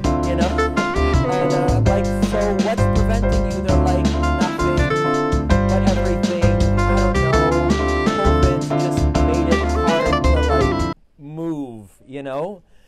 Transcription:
<<
  \new Staff \with { instrumentName = "Tenor saxophone" } { \time 5/4 \key d \dorian \tempo 4 = 165 r4. a'8 f'8 g'8 \tuplet 3/2 { e'8 b4~ } b4 | r1 r4 | r4. f'8 e'8 f'8 \tuplet 3/2 { d'8 a'4~ } a'4 | r2. r8 f'4 g'8 |
a'8 f'8 g'4 a'4. r4. | r4 \tuplet 3/2 { g'8 f'8 a'8 b'8 c''8 d''8 c''8 b'8 a'8 g'8 e'4 } | }
  \new Staff \with { instrumentName = "Grand piano" } { \time 5/4 \key d \dorian <d c' e' f'>4 r16 <d c' e' f'>4 r16 <d c' e' f'>4 r16 <c d e' f'>4 r16 | <g f' c''>4 r16 <g f' c''>4 r16 <g f' c''>4 r16 <g f' c''>4 r16 | <d c' e' f'>4 r16 <d c' e' f'>4 r16 <d c' e' f'>4 r16 <d c' e' f'>4 r16 | <g f' c''>4 r16 <g f' c''>4 r16 <g f' c''>4 r16 <g f' c''>4 r16 |
<d c' e' f'>4 r16 <d c' e' f'>4 r16 <d c' e' f'>4 r16 <d c' e' f'>4 r16 | <d c' e' f'>4 r16 <d c' e' f'>4 r16 <d c' e' f'>4 r16 <d c' e' f'>4 r16 | }
  \new Staff \with { instrumentName = "Upright bass" } { \clef bass \time 5/4 \key d \dorian d,2 r8 d,8 d4. a,,8 | g,,2 r8 g,,8 g,,4. d,8 | d,2 r8 d,8 d4. d,8 | g,,2 r8 g,,8 g,,4. c,8 |
d,2 r8 d,8 d4. d,8 | d,2 r8 d,8 d,4 g,8 f,8 | }
  \new DrumStaff \with { instrumentName = "Drums" } \drummode { \time 5/4 <hh bd>8 hh8 <hh sn>8 hh8 <hh sn>8 hh8 <hh bd>8 hh8 hh8 <hh bd>8 | <hh bd>8 hh8 <hh sn>8 hh8 <hh sn>8 hh8 <hh bd>8 hh8 <hh bd>8 hh8 | <hh bd>8 hh8 <hh sn>8 hh8 <hh sn>8 hh8 <hh bd sn>8 hh8 hh8 <hh bd>8 | <hh bd>8 hh8 <hh sn>8 hh8 <hh sn>8 <hh sn>8 <hh bd>8 hh8 hh8 <hh bd>8 |
<hh bd>8 hh8 <hh sn>8 <hh sn>8 <hh sn>8 <hh sn>8 <hh bd>8 <hh sn>8 hh8 <hh bd>8 | <hh bd>8 hh8 <hh sn>8 hh8 <hh sn>8 hh8 <hh bd>8 hh8 <hh bd>8 hh8 | }
>>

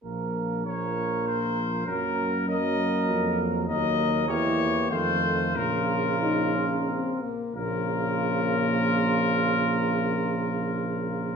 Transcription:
<<
  \new Staff \with { instrumentName = "Trumpet" } { \time 3/4 \key bes \minor \tempo 4 = 94 r4 des''4 c''4 | bes'4 ees''4. r8 | ees''4 cis''4 c''4 | bes'2~ bes'8 r8 |
bes'2.~ | bes'2. | }
  \new Staff \with { instrumentName = "Flugelhorn" } { \time 3/4 \key bes \minor bes'4 bes'2 | bes'4 bes'2 | bes'4 g'4 f'4 | f'2~ f'8 r8 |
f'2.~ | f'2. | }
  \new Staff \with { instrumentName = "French horn" } { \time 3/4 \key bes \minor bes4 bes2 | bes4 bes2 | bes4 bes4 a4 | bes4 ees'8 des'8 c'8 bes8 |
bes2.~ | bes2. | }
  \new Staff \with { instrumentName = "Trombone" } { \clef bass \time 3/4 \key bes \minor f4 f2 | ges4 ges2 | ges4 e4 ees4 | des2~ des8 r8 |
des2.~ | des2. | }
  \new Staff \with { instrumentName = "Tuba" } { \clef bass \time 3/4 \key bes \minor bes,,2. | ges,2 f,4 | ees,4 e,4 f,4 | bes,,2~ bes,,8 r8 |
bes,,2.~ | bes,,2. | }
>>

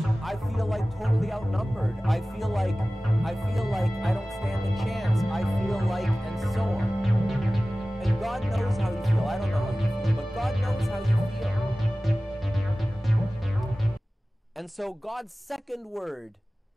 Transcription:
<<
  \new Staff \with { instrumentName = "String section" } { \time 4/4 \key a \minor \tempo 4 = 120 << { e''1~ | e''1~ | e''1~ | e''1 |
d''1~ | d''1~ | d''1 | } \\ { <g c' a'>1~ | <g c' a'>1~ | <g c' a'>1~ | <g c' a'>1~ |
<g c' a'>1~ | <g c' a'>1~ | <g c' a'>1 | } >> }
  \new Staff \with { instrumentName = "Acid bass" } { \clef bass \time 4/4 \key a \minor a,16 r8 g,16 g,16 a,16 a,16 r16 a,16 a16 r16 g,16 c16 a,16 a,16 r16 | a,16 r8 g,16 g,16 a,16 a,16 r16 a,16 a16 r16 g,16 c16 a,16 a,16 r16 | a,16 r8 g,16 g,16 a,16 a,16 r16 a,16 a16 r16 g,16 c16 a,16 a,16 r16 | a,16 r8 g,16 g,16 a,16 a,16 r16 a,16 a16 c16 a,16 a,16 r8. |
a,16 r8 g,16 g,16 a,16 a,16 r16 a,16 a16 r16 g,16 c16 a,16 a,16 r16 | a,16 r8 g,16 g,16 a,16 a,16 r16 a,16 a16 r16 g,16 c16 a,16 a,16 r16 | a,16 r8 g,16 g,16 a,16 a,16 r16 a,16 a16 r16 g,16 c16 a,16 a,16 r16 | }
  \new Staff \with { instrumentName = "Sub bass" } { \clef bass \time 4/4 \key a \minor a,,1~ | a,,1~ | a,,1~ | a,,1 |
a,,1~ | a,,1~ | a,,1 | }
>>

